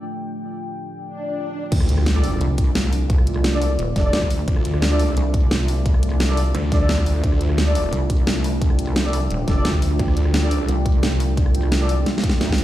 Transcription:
Already playing: ambient pad A3 D4 F4 G5
1.03 swell
1.72 detuned saw bass D2, ambient pad A3 D4 F4 D5, kick, closed hi-hat, crash, impact
1.80 cross-stick
1.89 detuned saw bass D2, closed hi-hat
1.98 cross-stick
2.06 snare, closed hi-hat
2.15 brass ensemble D4 A4 D5
2.24 open hi-hat
2.41 wobble bass C2, closed hi-hat
2.58 kick, closed hi-hat
2.75 snare, closed hi-hat
2.93 open hi-hat
3.10 kick, closed hi-hat
3.18 cross-stick
3.27 closed hi-hat
3.36 cross-stick
3.44 snare, closed hi-hat
3.53 brass ensemble D4 A4 D5
3.62 open hi-hat
3.79 wobble bass D#1, closed hi-hat
3.96 wobble bass F1, brass ensemble D4 A4 D5, kick, snare, closed hi-hat
4.05 brass ensemble D4 A4 D5
4.13 wobble bass D2, snare, closed hi-hat
4.22 kick, cross-stick
4.31 open hi-hat
4.48 detuned saw bass D2, kick, closed hi-hat
4.56 cross-stick
4.65 detuned saw bass D2, closed hi-hat
4.74 cross-stick
4.82 snare, closed hi-hat
4.91 brass ensemble D4 A4 D5
5.00 open hi-hat
5.17 wobble bass C2, closed hi-hat
5.34 kick, closed hi-hat
5.51 snare, closed hi-hat
5.68 open hi-hat
5.86 kick, closed hi-hat
5.94 cross-stick
6.03 closed hi-hat
6.12 cross-stick
6.20 snare, closed hi-hat
6.29 brass ensemble D4 A4 D5
6.37 open hi-hat
6.55 detuned saw bass D2, closed hi-hat
6.72 brass ensemble D4 A4 D5, kick, snare, closed hi-hat
6.80 brass ensemble D4 A4 D5
6.89 snare, closed hi-hat
6.98 kick, cross-stick
7.06 open hi-hat
7.23 detuned saw bass D2, ambient pad G5, kick, closed hi-hat
7.32 cross-stick
7.41 detuned saw bass D2, closed hi-hat
7.49 cross-stick
7.58 snare, closed hi-hat
7.67 brass ensemble D4 A4 D5
7.75 open hi-hat
7.93 wobble bass C2, closed hi-hat
8.10 kick, closed hi-hat
8.27 snare, closed hi-hat
8.44 open hi-hat
8.62 kick, closed hi-hat
8.70 cross-stick
8.79 closed hi-hat
8.87 cross-stick
8.96 snare, closed hi-hat
9.05 brass ensemble D4 A4 D5
9.13 open hi-hat
9.30 wobble bass D#1, closed hi-hat
9.48 wobble bass F1, brass ensemble D4 A4 D5, kick, snare, closed hi-hat
9.56 brass ensemble D4 A4 D5
9.65 wobble bass D2, snare, closed hi-hat
9.74 kick, cross-stick
9.82 open hi-hat
9.99 detuned saw bass D2, kick, closed hi-hat
10.08 cross-stick
10.17 detuned saw bass D2, closed hi-hat
10.25 cross-stick
10.34 snare, closed hi-hat
10.43 brass ensemble D4 A4 D5
10.51 open hi-hat
10.68 wobble bass C2, closed hi-hat
10.86 kick, closed hi-hat
11.03 snare, closed hi-hat
11.20 open hi-hat
11.37 kick, closed hi-hat
11.46 cross-stick
11.55 closed hi-hat
11.63 cross-stick
11.72 snare, closed hi-hat
11.81 brass ensemble D4 A4 D5
11.89 open hi-hat
12.06 snare, closed hi-hat
12.18 snare
12.24 kick, closed hi-hat
12.29 snare
12.41 wobble bass D2, snare, closed hi-hat
12.49 kick, snare
12.58 open hi-hat

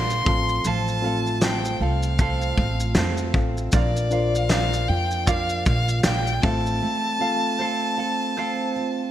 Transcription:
Already playing: upright bass A#1, steel-string acoustic guitar A#3 D4 F4, ukulele F4 A#4 D5 F5, violin C6
0.10 shaker
0.25 upright bass A1, steel-string acoustic guitar F3, reed electric piano C4 F4 A4 F5, ukulele A4 F5, kick
0.30 ukulele C4
0.49 shaker
0.65 upright bass A1, steel-string acoustic guitar F3, ukulele C4 A4 C5 F5, violin A5, shaker
0.88 shaker
1.02 steel-string acoustic guitar A3, reed electric piano C4 F4 A4 F5, ukulele A4 F5
1.07 ukulele C4
1.27 shaker
1.41 ukulele C4 A4 C5 F5, steel-string acoustic guitar C4, violin G5, snare, shaker
1.65 shaker
1.80 upright bass C2, ukulele C4 A4 F5, steel-string acoustic guitar F4, violin F5
2.03 shaker
2.19 steel-string acoustic guitar C4, ukulele C4 A4 C5 F5, kick, shaker
2.42 shaker
2.58 upright bass A1, steel-string acoustic guitar F4, kick
2.80 shaker
2.95 upright bass F2, steel-string acoustic guitar A3, ukulele C4 A4 C5 F5, snare, shaker
3.17 shaker
3.33 upright bass A1, reed electric piano C4 F4 A4 F5, steel-string acoustic guitar C4, kick
3.58 shaker
3.72 upright bass A#1, steel-string acoustic guitar F3, reed electric piano D4 F4 A#4 F5, ukulele F4 A#4 D5 F5, violin D5, kick, shaker
3.97 shaker
4.11 steel-string acoustic guitar A#3, reed electric piano D4 F4 A#4 C5, ukulele F4 A#4 F5, shaker
4.35 violin F5, shaker
4.49 steel-string acoustic guitar D4, ukulele F4 A#4 D5 F5, snare, shaker
4.73 shaker
4.88 upright bass F2, steel-string acoustic guitar F4, violin G5
5.11 shaker
5.26 steel-string acoustic guitar D4, ukulele F4 A#4 D5 F5, violin F5, kick, shaker
5.49 shaker
5.66 upright bass A#1, steel-string acoustic guitar F4, violin F5, kick, shaker
5.89 shaker
6.03 upright bass A#1, steel-string acoustic guitar A#3, ukulele F4 A#4 D5 F5, violin G5, snare, shaker
6.27 shaker
6.42 upright bass A1, steel-string acoustic guitar A3, reed electric piano C4 F4 A4 E5, ukulele C4 A4 C5 F5, violin A5, kick
6.51 reed electric piano F5
6.67 shaker
6.82 steel-string acoustic guitar A3
7.20 steel-string acoustic guitar A3, reed electric piano C4 F4 A4 F5, ukulele C4 A4 F5
7.59 steel-string acoustic guitar C4, ukulele C4 A4 C5 F5
7.97 ukulele C4 A4 F5, steel-string acoustic guitar F4
8.37 ukulele C4 A4 C5 F5, steel-string acoustic guitar C4
8.76 steel-string acoustic guitar F4

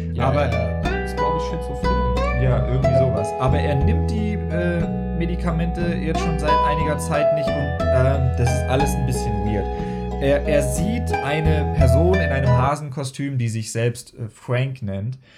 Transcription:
Already playing: steel-string acoustic guitar E2, upright bass E2
0.19 steel-string acoustic guitar B3
0.52 steel-string acoustic guitar G#3, resonator guitar played with a steel bar D5
0.83 upright bass B1, steel-string acoustic guitar E2 B3, resonator guitar played with a steel bar G4
1.17 steel-string acoustic guitar G#4, resonator guitar played with a steel bar B4
1.50 steel-string acoustic guitar B3
1.82 upright bass B1, steel-string acoustic guitar E2, resonator guitar played with a steel bar B4
2.16 steel-string acoustic guitar B3, resonator guitar played with a steel bar D5
2.51 steel-string acoustic guitar G#3
2.82 upright bass E2, steel-string acoustic guitar E2 B3, resonator guitar played with a steel bar E5
3.17 steel-string acoustic guitar G#4
3.47 upright bass E2
3.52 steel-string acoustic guitar B3
3.81 upright bass E2, steel-string acoustic guitar E2
4.17 steel-string acoustic guitar B3
4.50 steel-string acoustic guitar G#3
4.80 upright bass B1, steel-string acoustic guitar E2 B3
5.49 steel-string acoustic guitar B3
5.80 upright bass B1, steel-string acoustic guitar E2
6.15 steel-string acoustic guitar B3, resonator guitar played with a steel bar G4
6.48 steel-string acoustic guitar G#3, resonator guitar played with a steel bar B4
6.79 upright bass E2, steel-string acoustic guitar E2 B3
7.14 steel-string acoustic guitar G#4, resonator guitar played with a steel bar E5
7.46 upright bass E2, steel-string acoustic guitar B3, resonator guitar played with a steel bar D5
7.80 steel-string acoustic guitar E2, upright bass E2, resonator guitar played with a steel bar E5
8.14 steel-string acoustic guitar B3
8.46 steel-string acoustic guitar G#3, resonator guitar played with a steel bar G5
8.80 upright bass B1, steel-string acoustic guitar E2 B3, resonator guitar played with a steel bar G#5
9.14 steel-string acoustic guitar G#4
9.46 steel-string acoustic guitar B3
9.77 upright bass B1, steel-string acoustic guitar E2
10.11 steel-string acoustic guitar B3
10.45 steel-string acoustic guitar G#3
10.75 steel-string acoustic guitar E2 B3, upright bass E2
11.10 steel-string acoustic guitar G#4, resonator guitar played with a steel bar G5
11.45 upright bass E2, steel-string acoustic guitar B3
11.77 steel-string acoustic guitar E2, upright bass E2
11.81 resonator guitar played with a steel bar E5
12.12 steel-string acoustic guitar B3, resonator guitar played with a steel bar D5
12.44 steel-string acoustic guitar G#3, resonator guitar played with a steel bar B4

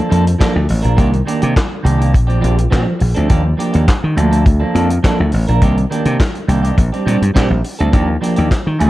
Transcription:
Already playing: clean electric guitar A4
0.09 slap bass F2, clean electric guitar F3 A#3 D4 A4, closed hi-hat
0.25 muted clean electric guitar stroke, closed hi-hat
0.39 clean electric guitar F3 A#3 D4 A4, kick, snare, clap, closed hi-hat
0.54 slap bass D2, muted clean electric guitar stroke
0.68 slap bass A1, muted clean electric guitar stroke, open hi-hat
0.82 slap bass A#1, clean electric guitar F3 A#3 D4 A#4, closed hi-hat
0.96 slap bass C2, clean electric guitar D#3 A#3 D4 G4, kick, closed hi-hat
1.12 muted clean electric guitar stroke, closed hi-hat
1.26 clean electric guitar D#3 A#3 D4 G4, closed hi-hat
1.42 slap bass C3, clean electric guitar D#3 A#3 D4 G4, closed hi-hat
1.55 muted clean electric guitar stroke, kick, snare, clap, closed hi-hat
1.70 muted clean electric guitar stroke
1.83 slap bass C2, clean electric guitar D#3 A#3 D4 G4, closed hi-hat
1.98 clean electric guitar D#3 A#3 D4 G4, closed hi-hat
2.13 slap bass A#1, muted clean electric guitar stroke, kick, closed hi-hat
2.27 clean electric guitar F3 C4 D4 G4, closed hi-hat
2.40 slap bass A#1, clean electric guitar F3 C4 D4 G4, closed hi-hat
2.57 muted clean electric guitar stroke, closed hi-hat
2.70 slap bass A#2, clean electric guitar F3 C4 D4 G4, kick, snare, clap, closed hi-hat
2.85 muted clean electric guitar stroke
2.99 slap bass A#1, muted clean electric guitar stroke, open hi-hat
3.15 slap bass D2, clean electric guitar F3 C4 D4 A4, closed hi-hat
3.28 slap bass D#2, clean electric guitar F3 A#3 D4 G4, kick, closed hi-hat
3.44 muted clean electric guitar stroke
3.57 clean electric guitar F3 A#3 D4 G4, closed hi-hat
3.73 slap bass D#2, clean electric guitar F3 A#3 D4 G4, closed hi-hat
3.87 muted clean electric guitar stroke, kick, snare, clap, closed hi-hat
4.03 slap bass D#3, muted clean electric guitar stroke
4.16 slap bass D2, clean electric guitar F3 A#3 D4 A4, closed hi-hat
4.31 clean electric guitar F3 A#3 D4 A4, closed hi-hat
4.44 muted clean electric guitar stroke, kick, closed hi-hat
4.60 clean electric guitar F3 A#3 D4 A4
4.74 slap bass F2, clean electric guitar F3 A#3 D4 A4, closed hi-hat
4.90 muted clean electric guitar stroke, closed hi-hat
5.03 clean electric guitar F3 A#3 D4 A4, kick, snare, clap, closed hi-hat
5.19 slap bass D2, muted clean electric guitar stroke
5.32 slap bass A1, muted clean electric guitar stroke, open hi-hat
5.47 slap bass A#1, clean electric guitar F3 A#3 D4 A#4, closed hi-hat
5.62 slap bass C2, clean electric guitar D#3 A#3 D4 G4, kick, closed hi-hat
5.77 muted clean electric guitar stroke, closed hi-hat
5.90 clean electric guitar D#3 A#3 D4 G4, closed hi-hat
6.05 slap bass C3, clean electric guitar D#3 A#3 D4 G4, closed hi-hat
6.18 muted clean electric guitar stroke, kick, snare, clap, closed hi-hat
6.34 muted clean electric guitar stroke, closed hi-hat
6.48 slap bass C2, clean electric guitar D#3 A#3 D4 G4, closed hi-hat
6.63 clean electric guitar D#3 A#3 D4 G4, closed hi-hat
6.77 slap bass A#1, muted clean electric guitar stroke, kick, closed hi-hat
6.92 clean electric guitar G3 C4 D4 G4, closed hi-hat
7.06 slap bass A#2, clean electric guitar G3 C4 D4 G4, closed hi-hat
7.21 slap bass G2, muted clean electric guitar stroke, closed hi-hat
7.34 slap bass A#2, clean electric guitar G3 C4 D4 G4, kick, snare, clap, closed hi-hat
7.50 slap bass A#1, muted clean electric guitar stroke
7.64 muted clean electric guitar stroke, open hi-hat
7.79 slap bass D2, clean electric guitar G3 C4 D4 A4, closed hi-hat
7.92 slap bass D#2, clean electric guitar F3 A#3 D4 G4, kick, closed hi-hat
8.08 muted clean electric guitar stroke
8.21 clean electric guitar F3 A#3 D4 G4, closed hi-hat
8.36 slap bass D#2, clean electric guitar F3 A#3 D4 G4, closed hi-hat
8.50 muted clean electric guitar stroke, kick, snare, clap, closed hi-hat
8.65 slap bass D#3, muted clean electric guitar stroke
8.79 slap bass D2, clean electric guitar F3 A#3 D4 A4, closed hi-hat

